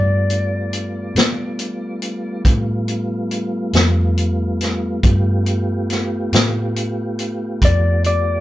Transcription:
0.00 1.12 G2 medium
0.00 5.00 G3 soft
0.00 5.00 A3 medium
0.00 5.00 B3 medium
0.00 5.00 F4 medium
0.00 2.42 D5 medium
0.30 closed hi-hat soft
0.73 closed hi-hat medium
1.15 2.41 B2 medium
1.15 snare medium
1.15 closed hi-hat medium
1.59 closed hi-hat medium
2.02 closed hi-hat soft
2.45 3.70 A2 medium
2.45 kick medium
2.45 closed hi-hat medium
2.88 closed hi-hat soft
3.31 closed hi-hat soft
3.73 4.99 F2 medium
3.73 snare medium
3.73 closed hi-hat medium
4.18 closed hi-hat soft
4.61 snare soft
4.61 closed hi-hat medium
5.03 6.28 G2 medium
5.03 8.40 A3 medium
5.03 8.40 B3 medium
5.03 8.40 F4 medium
5.03 8.40 G4 medium
5.03 kick medium
5.03 closed hi-hat medium
5.46 closed hi-hat soft
5.90 snare soft
5.90 closed hi-hat soft
6.32 7.57 A2 medium
6.32 snare medium
6.32 closed hi-hat medium
6.76 closed hi-hat medium
7.19 closed hi-hat soft
7.62 8.40 F2 medium
7.62 8.05 D5 medium
7.62 kick medium
7.62 closed hi-hat medium
8.04 8.40 D5 medium
8.04 closed hi-hat medium

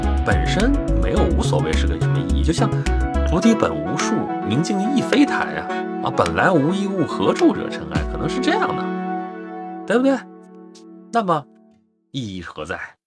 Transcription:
0.00 0.22 C#2 medium
0.00 3.39 C#3 medium
0.00 0.13 G#3 medium
0.00 3.39 B3 medium
0.00 7.92 E4 medium
0.00 0.13 G#4 medium
0.00 0.61 F#5 loud
0.00 closed hi-hat medium
0.00 downlifter medium
0.17 closed hi-hat medium
0.31 0.41 C#3 medium
0.31 0.51 B3 medium
0.31 0.51 C#4 medium
0.31 0.51 F#4 medium
0.31 kick medium
0.31 closed hi-hat medium
0.46 0.55 C#3 medium
0.46 0.55 F#3 medium
0.46 0.55 F#4 medium
0.46 closed hi-hat soft
0.60 0.78 F#1 medium
0.60 0.90 E5 medium
0.60 finger snap loud
0.60 closed hi-hat medium
0.74 0.93 B3 medium
0.74 0.93 C#4 medium
0.74 0.94 E4 medium
0.74 closed hi-hat medium
0.88 1.07 G#1 medium
0.88 1.45 C#5 medium
0.88 closed hi-hat medium
1.02 closed hi-hat medium
1.16 1.26 C#2 loud
1.16 1.26 G#3 medium
1.16 1.42 B3 medium
1.16 1.42 C#4 medium
1.16 1.42 F#4 medium
1.16 1.26 G#4 loud
1.16 closed hi-hat medium
1.31 1.40 C#2 loud
1.31 closed hi-hat soft
1.44 1.63 C#3 loud
1.44 closed hi-hat medium
1.59 1.68 G#3 medium
1.59 1.68 G#4 medium
1.59 closed hi-hat medium
1.73 1.91 C#2 loud
1.73 1.92 B3 medium
1.73 1.93 C#4 medium
1.73 1.93 E4 medium
1.73 finger snap loud
1.73 closed hi-hat medium
1.87 closed hi-hat medium
2.01 2.20 C#3 loud
2.01 2.20 F#3 medium
2.01 2.20 F#4 medium
2.01 closed hi-hat medium
2.15 2.35 B3 medium
2.15 2.35 C#4 medium
2.15 2.35 E4 medium
2.15 closed hi-hat soft
2.29 2.48 C#2 loud
2.29 closed hi-hat medium
2.44 closed hi-hat soft
2.58 2.67 C#3 medium
2.58 2.77 G#3 medium
2.58 2.77 B3 medium
2.58 2.77 C#4 medium
2.58 2.78 E4 medium
2.58 2.77 G#4 medium
2.58 closed hi-hat medium
2.72 2.81 C#3 medium
2.72 closed hi-hat soft
2.86 3.05 B1 loud
2.86 2.96 F#3 medium
2.86 2.96 F#4 medium
2.86 3.16 F#5 loud
2.86 finger snap loud
2.86 closed hi-hat medium
3.00 3.20 B3 medium
3.00 3.20 C#4 medium
3.00 3.20 E4 medium
3.00 closed hi-hat medium
3.14 3.33 C#2 medium
3.14 3.24 E3 medium
3.14 3.24 E4 medium
3.14 3.42 E5 loud
3.14 closed hi-hat medium
3.29 closed hi-hat medium
3.43 3.61 E3 medium
3.43 7.92 F#3 medium
3.43 3.69 A3 medium
3.43 3.61 E4 medium
3.43 3.69 E4 medium
3.43 3.69 F#4 medium
3.43 7.92 A4 medium
3.43 3.87 E5 loud
3.85 3.95 F#3 medium
3.85 3.95 F#4 medium
3.85 4.20 F#5 loud
3.99 4.19 A3 medium
3.99 4.18 A3 medium
3.99 4.19 E4 medium
3.99 4.19 F#4 medium
3.99 4.18 A4 medium
3.99 finger snap loud
4.21 4.29 G#5 medium
4.28 4.37 E3 medium
4.28 4.37 E4 medium
4.28 7.39 F#5 loud
4.42 4.61 A3 medium
4.42 4.61 E4 medium
4.42 4.61 F#4 medium
4.56 4.65 F#3 medium
4.56 4.65 F#4 medium
4.84 5.04 A3 medium
4.84 5.04 E4 medium
4.84 5.04 F#4 medium
4.99 5.08 E3 medium
4.99 5.08 E4 medium
5.13 finger snap loud
5.27 5.46 A3 medium
5.27 5.46 E4 medium
5.27 5.46 F#4 medium
5.69 5.79 F#3 medium
5.69 5.95 A3 medium
5.69 5.95 E4 medium
5.69 5.79 F#4 loud
5.69 5.95 F#4 medium
6.12 6.21 C#3 medium
6.12 6.21 C#4 medium
6.26 6.45 A3 medium
6.26 6.45 E4 medium
6.26 6.45 G#4 medium
6.26 finger snap medium
6.54 6.73 E3 medium
6.54 6.73 E4 medium
6.68 6.88 A3 medium
6.68 6.88 E4 medium
6.68 6.88 F#4 medium
6.97 7.06 F#3 medium
6.97 7.06 F#4 medium
7.11 7.30 A3 medium
7.11 7.30 E4 medium
7.11 7.30 F#4 medium
7.25 7.34 F#3 medium
7.25 7.34 F#4 medium
7.39 7.49 E3 medium
7.39 7.49 E4 medium
7.39 finger snap medium
7.53 7.73 A3 medium
7.53 7.73 E4 medium
7.53 7.73 F#4 medium
7.68 7.77 E3 medium
7.68 7.77 E4 medium
7.94 10.98 F#3 medium
7.94 9.62 F#3 medium
7.94 11.67 A3 medium
7.94 11.68 E4 medium
7.94 10.98 E4 medium
7.94 9.62 F#4 medium
7.94 11.69 F#4 medium
7.94 10.98 A4 medium
7.94 10.98 F#5 loud
7.94 kick medium
7.94 snare medium

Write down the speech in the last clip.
本身没有无所谓是个什么意义。就像菩提本无树，明镜亦非台啊啊，本来无一物，何处惹尘埃？可能是这样的，对不对？那么意义何在？